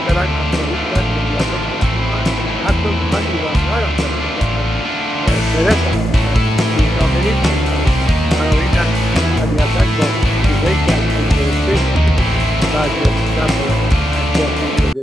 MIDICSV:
0, 0, Header, 1, 4, 480
1, 0, Start_track
1, 0, Key_signature, 0, "minor"
1, 0, Tempo, 431965
1, 112, Time_signature, 4, 2, 24, 8
1, 16587, End_track
2, 0, Start_track
2, 0, Title_t, "Distorted electric guitar"
2, 0, Program_c, 0, 30
2, 100, Note_on_c, 0, 50, 77
2, 114, Note_on_c, 0, 57, 83
2, 120, Note_on_c, 0, 62, 83
2, 122, Note_on_c, 0, 65, 81
2, 802, Note_off_c, 0, 65, 0
2, 812, Note_off_c, 0, 50, 0
2, 815, Note_off_c, 0, 62, 0
2, 815, Note_on_c, 0, 65, 81
2, 828, Note_off_c, 0, 57, 0
2, 828, Note_on_c, 0, 62, 68
2, 833, Note_on_c, 0, 57, 66
2, 838, Note_on_c, 0, 50, 62
2, 1525, Note_off_c, 0, 50, 0
2, 1529, Note_off_c, 0, 65, 0
2, 1536, Note_off_c, 0, 62, 0
2, 1538, Note_on_c, 0, 50, 70
2, 1540, Note_off_c, 0, 57, 0
2, 1544, Note_on_c, 0, 57, 62
2, 1554, Note_on_c, 0, 62, 73
2, 1565, Note_on_c, 0, 65, 77
2, 2009, Note_on_c, 0, 45, 72
2, 2011, Note_off_c, 0, 50, 0
2, 2019, Note_off_c, 0, 57, 0
2, 2019, Note_off_c, 0, 62, 0
2, 2023, Note_on_c, 0, 57, 91
2, 2024, Note_off_c, 0, 65, 0
2, 2025, Note_on_c, 0, 52, 75
2, 2031, Note_on_c, 0, 60, 88
2, 2040, Note_on_c, 0, 64, 78
2, 2726, Note_off_c, 0, 45, 0
2, 2726, Note_off_c, 0, 64, 0
2, 2734, Note_off_c, 0, 52, 0
2, 2737, Note_off_c, 0, 60, 0
2, 2739, Note_on_c, 0, 64, 77
2, 2749, Note_on_c, 0, 60, 75
2, 2750, Note_off_c, 0, 57, 0
2, 2754, Note_on_c, 0, 57, 66
2, 2764, Note_on_c, 0, 45, 69
2, 2767, Note_on_c, 0, 52, 72
2, 3440, Note_off_c, 0, 45, 0
2, 3451, Note_off_c, 0, 52, 0
2, 3451, Note_off_c, 0, 64, 0
2, 3453, Note_on_c, 0, 45, 70
2, 3456, Note_off_c, 0, 60, 0
2, 3464, Note_on_c, 0, 52, 80
2, 3466, Note_off_c, 0, 57, 0
2, 3471, Note_on_c, 0, 57, 69
2, 3479, Note_on_c, 0, 60, 65
2, 3481, Note_on_c, 0, 64, 88
2, 3928, Note_off_c, 0, 45, 0
2, 3933, Note_off_c, 0, 52, 0
2, 3941, Note_off_c, 0, 60, 0
2, 3942, Note_off_c, 0, 64, 0
2, 3944, Note_on_c, 0, 50, 75
2, 3951, Note_off_c, 0, 57, 0
2, 3956, Note_on_c, 0, 57, 87
2, 3961, Note_on_c, 0, 62, 84
2, 3967, Note_on_c, 0, 65, 88
2, 4652, Note_off_c, 0, 50, 0
2, 4654, Note_off_c, 0, 65, 0
2, 4658, Note_off_c, 0, 57, 0
2, 4658, Note_off_c, 0, 62, 0
2, 4667, Note_on_c, 0, 65, 89
2, 4671, Note_on_c, 0, 62, 75
2, 4680, Note_on_c, 0, 57, 77
2, 4685, Note_on_c, 0, 50, 65
2, 5363, Note_off_c, 0, 50, 0
2, 5372, Note_off_c, 0, 57, 0
2, 5373, Note_off_c, 0, 65, 0
2, 5375, Note_off_c, 0, 62, 0
2, 5376, Note_on_c, 0, 50, 76
2, 5385, Note_on_c, 0, 57, 69
2, 5396, Note_on_c, 0, 62, 80
2, 5400, Note_on_c, 0, 65, 82
2, 5847, Note_off_c, 0, 50, 0
2, 5851, Note_off_c, 0, 57, 0
2, 5856, Note_off_c, 0, 62, 0
2, 5856, Note_on_c, 0, 52, 90
2, 5859, Note_off_c, 0, 65, 0
2, 5859, Note_on_c, 0, 45, 95
2, 5869, Note_on_c, 0, 57, 116
2, 6333, Note_off_c, 0, 52, 0
2, 6335, Note_off_c, 0, 45, 0
2, 6339, Note_off_c, 0, 57, 0
2, 6345, Note_on_c, 0, 52, 100
2, 6348, Note_on_c, 0, 59, 96
2, 6353, Note_on_c, 0, 64, 108
2, 6577, Note_off_c, 0, 52, 0
2, 6579, Note_off_c, 0, 59, 0
2, 6581, Note_off_c, 0, 64, 0
2, 6584, Note_on_c, 0, 45, 69
2, 6593, Note_on_c, 0, 52, 69
2, 6775, Note_off_c, 0, 45, 0
2, 6780, Note_off_c, 0, 52, 0
2, 6820, Note_on_c, 0, 45, 98
2, 6821, Note_on_c, 0, 52, 96
2, 6827, Note_on_c, 0, 57, 99
2, 7036, Note_off_c, 0, 57, 0
2, 7045, Note_off_c, 0, 52, 0
2, 7050, Note_on_c, 0, 57, 95
2, 7053, Note_off_c, 0, 45, 0
2, 7058, Note_on_c, 0, 64, 96
2, 7065, Note_on_c, 0, 69, 103
2, 7527, Note_off_c, 0, 57, 0
2, 7528, Note_on_c, 0, 45, 85
2, 7531, Note_off_c, 0, 64, 0
2, 7535, Note_off_c, 0, 69, 0
2, 7537, Note_on_c, 0, 52, 99
2, 7542, Note_on_c, 0, 57, 102
2, 7753, Note_off_c, 0, 45, 0
2, 7757, Note_on_c, 0, 48, 101
2, 7762, Note_off_c, 0, 52, 0
2, 7765, Note_off_c, 0, 57, 0
2, 7766, Note_on_c, 0, 55, 102
2, 7769, Note_on_c, 0, 60, 118
2, 8239, Note_off_c, 0, 48, 0
2, 8243, Note_off_c, 0, 55, 0
2, 8245, Note_off_c, 0, 60, 0
2, 8255, Note_on_c, 0, 57, 99
2, 8258, Note_on_c, 0, 50, 90
2, 8262, Note_on_c, 0, 62, 109
2, 8719, Note_off_c, 0, 57, 0
2, 8721, Note_off_c, 0, 50, 0
2, 8723, Note_on_c, 0, 55, 117
2, 8724, Note_off_c, 0, 62, 0
2, 8725, Note_on_c, 0, 48, 105
2, 8729, Note_on_c, 0, 60, 107
2, 8960, Note_off_c, 0, 48, 0
2, 8961, Note_off_c, 0, 55, 0
2, 8964, Note_off_c, 0, 60, 0
2, 8964, Note_on_c, 0, 51, 91
2, 8969, Note_on_c, 0, 58, 85
2, 8974, Note_on_c, 0, 63, 112
2, 9441, Note_off_c, 0, 51, 0
2, 9443, Note_off_c, 0, 58, 0
2, 9446, Note_off_c, 0, 63, 0
2, 9458, Note_on_c, 0, 48, 111
2, 9466, Note_on_c, 0, 55, 97
2, 9469, Note_on_c, 0, 60, 106
2, 9688, Note_off_c, 0, 48, 0
2, 9692, Note_off_c, 0, 55, 0
2, 9694, Note_off_c, 0, 60, 0
2, 9697, Note_on_c, 0, 45, 97
2, 9705, Note_on_c, 0, 52, 113
2, 9713, Note_on_c, 0, 57, 98
2, 10151, Note_off_c, 0, 52, 0
2, 10160, Note_off_c, 0, 45, 0
2, 10165, Note_on_c, 0, 52, 97
2, 10171, Note_off_c, 0, 57, 0
2, 10172, Note_on_c, 0, 59, 96
2, 10175, Note_on_c, 0, 64, 100
2, 10401, Note_off_c, 0, 52, 0
2, 10405, Note_off_c, 0, 59, 0
2, 10406, Note_off_c, 0, 64, 0
2, 10429, Note_on_c, 0, 45, 69
2, 10430, Note_on_c, 0, 52, 77
2, 10612, Note_off_c, 0, 45, 0
2, 10613, Note_off_c, 0, 52, 0
2, 10661, Note_on_c, 0, 45, 104
2, 10664, Note_on_c, 0, 57, 103
2, 10665, Note_on_c, 0, 52, 93
2, 10884, Note_off_c, 0, 57, 0
2, 10889, Note_off_c, 0, 45, 0
2, 10891, Note_off_c, 0, 52, 0
2, 10897, Note_on_c, 0, 57, 105
2, 10907, Note_on_c, 0, 64, 90
2, 10910, Note_on_c, 0, 69, 101
2, 11367, Note_off_c, 0, 57, 0
2, 11372, Note_off_c, 0, 64, 0
2, 11373, Note_off_c, 0, 69, 0
2, 11382, Note_on_c, 0, 45, 100
2, 11385, Note_on_c, 0, 52, 102
2, 11389, Note_on_c, 0, 57, 119
2, 11590, Note_off_c, 0, 45, 0
2, 11595, Note_off_c, 0, 52, 0
2, 11595, Note_on_c, 0, 43, 102
2, 11595, Note_on_c, 0, 50, 100
2, 11600, Note_on_c, 0, 55, 106
2, 11613, Note_off_c, 0, 57, 0
2, 11828, Note_off_c, 0, 50, 0
2, 11831, Note_off_c, 0, 55, 0
2, 11835, Note_on_c, 0, 57, 110
2, 11837, Note_off_c, 0, 43, 0
2, 11841, Note_on_c, 0, 62, 99
2, 11842, Note_on_c, 0, 50, 90
2, 12073, Note_off_c, 0, 50, 0
2, 12077, Note_off_c, 0, 57, 0
2, 12077, Note_on_c, 0, 45, 99
2, 12080, Note_off_c, 0, 62, 0
2, 12090, Note_on_c, 0, 52, 106
2, 12092, Note_on_c, 0, 57, 97
2, 12551, Note_off_c, 0, 57, 0
2, 12554, Note_off_c, 0, 45, 0
2, 12559, Note_off_c, 0, 52, 0
2, 12559, Note_on_c, 0, 50, 91
2, 12564, Note_on_c, 0, 57, 100
2, 12567, Note_on_c, 0, 62, 120
2, 13040, Note_off_c, 0, 50, 0
2, 13043, Note_off_c, 0, 57, 0
2, 13045, Note_off_c, 0, 62, 0
2, 13047, Note_on_c, 0, 48, 92
2, 13050, Note_on_c, 0, 55, 106
2, 13057, Note_on_c, 0, 60, 109
2, 13271, Note_off_c, 0, 48, 0
2, 13275, Note_on_c, 0, 51, 104
2, 13282, Note_off_c, 0, 55, 0
2, 13286, Note_on_c, 0, 58, 101
2, 13287, Note_off_c, 0, 60, 0
2, 13291, Note_on_c, 0, 63, 108
2, 13519, Note_off_c, 0, 51, 0
2, 13523, Note_on_c, 0, 45, 87
2, 13525, Note_off_c, 0, 58, 0
2, 13527, Note_off_c, 0, 63, 0
2, 13531, Note_on_c, 0, 52, 87
2, 13542, Note_on_c, 0, 57, 89
2, 13551, Note_on_c, 0, 60, 98
2, 13553, Note_on_c, 0, 64, 99
2, 15444, Note_off_c, 0, 45, 0
2, 15448, Note_off_c, 0, 52, 0
2, 15458, Note_off_c, 0, 60, 0
2, 15459, Note_off_c, 0, 64, 0
2, 15462, Note_on_c, 0, 50, 86
2, 15469, Note_off_c, 0, 57, 0
2, 15474, Note_on_c, 0, 57, 94
2, 15475, Note_on_c, 0, 62, 108
2, 15494, Note_on_c, 0, 65, 96
2, 16587, Note_off_c, 0, 50, 0
2, 16587, Note_off_c, 0, 57, 0
2, 16587, Note_off_c, 0, 62, 0
2, 16587, Note_off_c, 0, 65, 0
2, 16587, End_track
3, 0, Start_track
3, 0, Title_t, "Fingered electric bass"
3, 0, Program_c, 1, 33
3, 100, Note_on_c, 1, 38, 85
3, 916, Note_off_c, 1, 38, 0
3, 1061, Note_on_c, 1, 33, 78
3, 1876, Note_off_c, 1, 33, 0
3, 2028, Note_on_c, 1, 33, 89
3, 2840, Note_off_c, 1, 33, 0
3, 2983, Note_on_c, 1, 40, 85
3, 3797, Note_off_c, 1, 40, 0
3, 3939, Note_on_c, 1, 38, 91
3, 4753, Note_off_c, 1, 38, 0
3, 4899, Note_on_c, 1, 33, 89
3, 5308, Note_off_c, 1, 33, 0
3, 5861, Note_on_c, 1, 33, 105
3, 6309, Note_off_c, 1, 33, 0
3, 6329, Note_on_c, 1, 40, 91
3, 6559, Note_off_c, 1, 40, 0
3, 6576, Note_on_c, 1, 33, 85
3, 6802, Note_off_c, 1, 33, 0
3, 6826, Note_on_c, 1, 33, 95
3, 7047, Note_off_c, 1, 33, 0
3, 7065, Note_on_c, 1, 45, 100
3, 7508, Note_off_c, 1, 45, 0
3, 7549, Note_on_c, 1, 33, 102
3, 7767, Note_off_c, 1, 33, 0
3, 7785, Note_on_c, 1, 36, 104
3, 8227, Note_off_c, 1, 36, 0
3, 8248, Note_on_c, 1, 38, 98
3, 8697, Note_off_c, 1, 38, 0
3, 8739, Note_on_c, 1, 36, 89
3, 8960, Note_off_c, 1, 36, 0
3, 8989, Note_on_c, 1, 39, 98
3, 9428, Note_off_c, 1, 39, 0
3, 9461, Note_on_c, 1, 36, 93
3, 9680, Note_off_c, 1, 36, 0
3, 9696, Note_on_c, 1, 33, 99
3, 10140, Note_off_c, 1, 33, 0
3, 10166, Note_on_c, 1, 40, 104
3, 10392, Note_off_c, 1, 40, 0
3, 10400, Note_on_c, 1, 33, 85
3, 10629, Note_off_c, 1, 33, 0
3, 10647, Note_on_c, 1, 33, 98
3, 10872, Note_off_c, 1, 33, 0
3, 10880, Note_on_c, 1, 45, 96
3, 11332, Note_off_c, 1, 45, 0
3, 11363, Note_on_c, 1, 33, 83
3, 11590, Note_off_c, 1, 33, 0
3, 11602, Note_on_c, 1, 31, 103
3, 11830, Note_off_c, 1, 31, 0
3, 11836, Note_on_c, 1, 38, 98
3, 12067, Note_off_c, 1, 38, 0
3, 12083, Note_on_c, 1, 33, 94
3, 12535, Note_off_c, 1, 33, 0
3, 12568, Note_on_c, 1, 38, 82
3, 13018, Note_off_c, 1, 38, 0
3, 13032, Note_on_c, 1, 36, 86
3, 13266, Note_off_c, 1, 36, 0
3, 13281, Note_on_c, 1, 39, 87
3, 13512, Note_off_c, 1, 39, 0
3, 13533, Note_on_c, 1, 33, 97
3, 14348, Note_off_c, 1, 33, 0
3, 14494, Note_on_c, 1, 33, 90
3, 15108, Note_off_c, 1, 33, 0
3, 15211, Note_on_c, 1, 33, 83
3, 15420, Note_off_c, 1, 33, 0
3, 15457, Note_on_c, 1, 38, 90
3, 16275, Note_off_c, 1, 38, 0
3, 16428, Note_on_c, 1, 38, 92
3, 16587, Note_off_c, 1, 38, 0
3, 16587, End_track
4, 0, Start_track
4, 0, Title_t, "Drums"
4, 102, Note_on_c, 9, 42, 50
4, 106, Note_on_c, 9, 36, 81
4, 213, Note_off_c, 9, 42, 0
4, 217, Note_off_c, 9, 36, 0
4, 583, Note_on_c, 9, 42, 54
4, 590, Note_on_c, 9, 38, 92
4, 694, Note_off_c, 9, 42, 0
4, 701, Note_off_c, 9, 38, 0
4, 1060, Note_on_c, 9, 42, 60
4, 1066, Note_on_c, 9, 36, 92
4, 1171, Note_off_c, 9, 42, 0
4, 1177, Note_off_c, 9, 36, 0
4, 1549, Note_on_c, 9, 42, 54
4, 1556, Note_on_c, 9, 38, 100
4, 1661, Note_off_c, 9, 42, 0
4, 1667, Note_off_c, 9, 38, 0
4, 2014, Note_on_c, 9, 42, 57
4, 2025, Note_on_c, 9, 36, 86
4, 2125, Note_off_c, 9, 42, 0
4, 2136, Note_off_c, 9, 36, 0
4, 2505, Note_on_c, 9, 42, 58
4, 2512, Note_on_c, 9, 38, 98
4, 2616, Note_off_c, 9, 42, 0
4, 2623, Note_off_c, 9, 38, 0
4, 2983, Note_on_c, 9, 42, 62
4, 2985, Note_on_c, 9, 36, 109
4, 3094, Note_off_c, 9, 42, 0
4, 3096, Note_off_c, 9, 36, 0
4, 3465, Note_on_c, 9, 42, 58
4, 3472, Note_on_c, 9, 38, 104
4, 3577, Note_off_c, 9, 42, 0
4, 3583, Note_off_c, 9, 38, 0
4, 3944, Note_on_c, 9, 36, 96
4, 3953, Note_on_c, 9, 42, 51
4, 4055, Note_off_c, 9, 36, 0
4, 4064, Note_off_c, 9, 42, 0
4, 4423, Note_on_c, 9, 42, 56
4, 4430, Note_on_c, 9, 38, 96
4, 4534, Note_off_c, 9, 42, 0
4, 4541, Note_off_c, 9, 38, 0
4, 4902, Note_on_c, 9, 36, 98
4, 4905, Note_on_c, 9, 42, 55
4, 5014, Note_off_c, 9, 36, 0
4, 5016, Note_off_c, 9, 42, 0
4, 5863, Note_on_c, 9, 36, 102
4, 5865, Note_on_c, 9, 49, 111
4, 5974, Note_off_c, 9, 36, 0
4, 5977, Note_off_c, 9, 49, 0
4, 6107, Note_on_c, 9, 46, 59
4, 6218, Note_off_c, 9, 46, 0
4, 6340, Note_on_c, 9, 46, 80
4, 6347, Note_on_c, 9, 38, 112
4, 6451, Note_off_c, 9, 46, 0
4, 6458, Note_off_c, 9, 38, 0
4, 6589, Note_on_c, 9, 46, 67
4, 6700, Note_off_c, 9, 46, 0
4, 6824, Note_on_c, 9, 36, 105
4, 6835, Note_on_c, 9, 46, 87
4, 6935, Note_off_c, 9, 36, 0
4, 6946, Note_off_c, 9, 46, 0
4, 7065, Note_on_c, 9, 36, 107
4, 7068, Note_on_c, 9, 46, 62
4, 7176, Note_off_c, 9, 36, 0
4, 7179, Note_off_c, 9, 46, 0
4, 7312, Note_on_c, 9, 46, 76
4, 7319, Note_on_c, 9, 38, 121
4, 7423, Note_off_c, 9, 46, 0
4, 7430, Note_off_c, 9, 38, 0
4, 7545, Note_on_c, 9, 36, 106
4, 7548, Note_on_c, 9, 46, 64
4, 7656, Note_off_c, 9, 36, 0
4, 7659, Note_off_c, 9, 46, 0
4, 7786, Note_on_c, 9, 36, 103
4, 7790, Note_on_c, 9, 46, 79
4, 7897, Note_off_c, 9, 36, 0
4, 7901, Note_off_c, 9, 46, 0
4, 8031, Note_on_c, 9, 46, 61
4, 8142, Note_off_c, 9, 46, 0
4, 8267, Note_on_c, 9, 46, 81
4, 8274, Note_on_c, 9, 38, 114
4, 8378, Note_off_c, 9, 46, 0
4, 8385, Note_off_c, 9, 38, 0
4, 8408, Note_on_c, 9, 38, 40
4, 8513, Note_on_c, 9, 46, 65
4, 8519, Note_off_c, 9, 38, 0
4, 8624, Note_off_c, 9, 46, 0
4, 8747, Note_on_c, 9, 36, 107
4, 8751, Note_on_c, 9, 46, 88
4, 8858, Note_off_c, 9, 36, 0
4, 8862, Note_off_c, 9, 46, 0
4, 8882, Note_on_c, 9, 38, 31
4, 8988, Note_on_c, 9, 36, 114
4, 8993, Note_off_c, 9, 38, 0
4, 9002, Note_on_c, 9, 46, 66
4, 9099, Note_off_c, 9, 36, 0
4, 9113, Note_off_c, 9, 46, 0
4, 9232, Note_on_c, 9, 46, 88
4, 9239, Note_on_c, 9, 38, 115
4, 9343, Note_off_c, 9, 46, 0
4, 9350, Note_off_c, 9, 38, 0
4, 9468, Note_on_c, 9, 36, 108
4, 9478, Note_on_c, 9, 46, 73
4, 9579, Note_off_c, 9, 36, 0
4, 9589, Note_off_c, 9, 46, 0
4, 9702, Note_on_c, 9, 36, 107
4, 9710, Note_on_c, 9, 49, 95
4, 9813, Note_off_c, 9, 36, 0
4, 9821, Note_off_c, 9, 49, 0
4, 9947, Note_on_c, 9, 46, 68
4, 10058, Note_off_c, 9, 46, 0
4, 10176, Note_on_c, 9, 46, 83
4, 10182, Note_on_c, 9, 38, 120
4, 10287, Note_off_c, 9, 46, 0
4, 10294, Note_off_c, 9, 38, 0
4, 10414, Note_on_c, 9, 46, 64
4, 10525, Note_off_c, 9, 46, 0
4, 10649, Note_on_c, 9, 46, 83
4, 10651, Note_on_c, 9, 36, 109
4, 10760, Note_off_c, 9, 46, 0
4, 10762, Note_off_c, 9, 36, 0
4, 10773, Note_on_c, 9, 38, 34
4, 10884, Note_off_c, 9, 38, 0
4, 10888, Note_on_c, 9, 36, 101
4, 10890, Note_on_c, 9, 46, 68
4, 10999, Note_off_c, 9, 36, 0
4, 11001, Note_off_c, 9, 46, 0
4, 11128, Note_on_c, 9, 46, 76
4, 11134, Note_on_c, 9, 38, 122
4, 11239, Note_off_c, 9, 46, 0
4, 11245, Note_off_c, 9, 38, 0
4, 11363, Note_on_c, 9, 46, 61
4, 11365, Note_on_c, 9, 36, 111
4, 11474, Note_off_c, 9, 46, 0
4, 11476, Note_off_c, 9, 36, 0
4, 11604, Note_on_c, 9, 36, 108
4, 11604, Note_on_c, 9, 46, 81
4, 11715, Note_off_c, 9, 36, 0
4, 11715, Note_off_c, 9, 46, 0
4, 11846, Note_on_c, 9, 46, 62
4, 11957, Note_off_c, 9, 46, 0
4, 12090, Note_on_c, 9, 46, 78
4, 12097, Note_on_c, 9, 38, 110
4, 12201, Note_off_c, 9, 46, 0
4, 12208, Note_off_c, 9, 38, 0
4, 12333, Note_on_c, 9, 46, 68
4, 12444, Note_off_c, 9, 46, 0
4, 12563, Note_on_c, 9, 46, 97
4, 12567, Note_on_c, 9, 36, 114
4, 12674, Note_off_c, 9, 46, 0
4, 12678, Note_off_c, 9, 36, 0
4, 12808, Note_on_c, 9, 46, 69
4, 12919, Note_off_c, 9, 46, 0
4, 13062, Note_on_c, 9, 38, 69
4, 13173, Note_off_c, 9, 38, 0
4, 13291, Note_on_c, 9, 45, 97
4, 13402, Note_off_c, 9, 45, 0
4, 13419, Note_on_c, 9, 43, 86
4, 13530, Note_off_c, 9, 43, 0
4, 13533, Note_on_c, 9, 46, 77
4, 13535, Note_on_c, 9, 36, 101
4, 13644, Note_off_c, 9, 46, 0
4, 13646, Note_off_c, 9, 36, 0
4, 13778, Note_on_c, 9, 46, 60
4, 13889, Note_off_c, 9, 46, 0
4, 14019, Note_on_c, 9, 46, 87
4, 14026, Note_on_c, 9, 38, 104
4, 14131, Note_off_c, 9, 46, 0
4, 14137, Note_off_c, 9, 38, 0
4, 14263, Note_on_c, 9, 46, 60
4, 14374, Note_off_c, 9, 46, 0
4, 14499, Note_on_c, 9, 46, 85
4, 14502, Note_on_c, 9, 36, 117
4, 14610, Note_off_c, 9, 46, 0
4, 14613, Note_off_c, 9, 36, 0
4, 14624, Note_on_c, 9, 38, 33
4, 14735, Note_off_c, 9, 38, 0
4, 14741, Note_on_c, 9, 46, 63
4, 14852, Note_off_c, 9, 46, 0
4, 14983, Note_on_c, 9, 46, 92
4, 14989, Note_on_c, 9, 38, 123
4, 15094, Note_off_c, 9, 46, 0
4, 15100, Note_off_c, 9, 38, 0
4, 15219, Note_on_c, 9, 46, 58
4, 15330, Note_off_c, 9, 46, 0
4, 15452, Note_on_c, 9, 46, 75
4, 15466, Note_on_c, 9, 36, 117
4, 15563, Note_off_c, 9, 46, 0
4, 15577, Note_off_c, 9, 36, 0
4, 15703, Note_on_c, 9, 46, 68
4, 15814, Note_off_c, 9, 46, 0
4, 15940, Note_on_c, 9, 46, 82
4, 15947, Note_on_c, 9, 38, 117
4, 16051, Note_off_c, 9, 46, 0
4, 16058, Note_off_c, 9, 38, 0
4, 16185, Note_on_c, 9, 46, 63
4, 16296, Note_off_c, 9, 46, 0
4, 16417, Note_on_c, 9, 46, 91
4, 16429, Note_on_c, 9, 36, 125
4, 16529, Note_off_c, 9, 46, 0
4, 16540, Note_off_c, 9, 36, 0
4, 16587, End_track
0, 0, End_of_file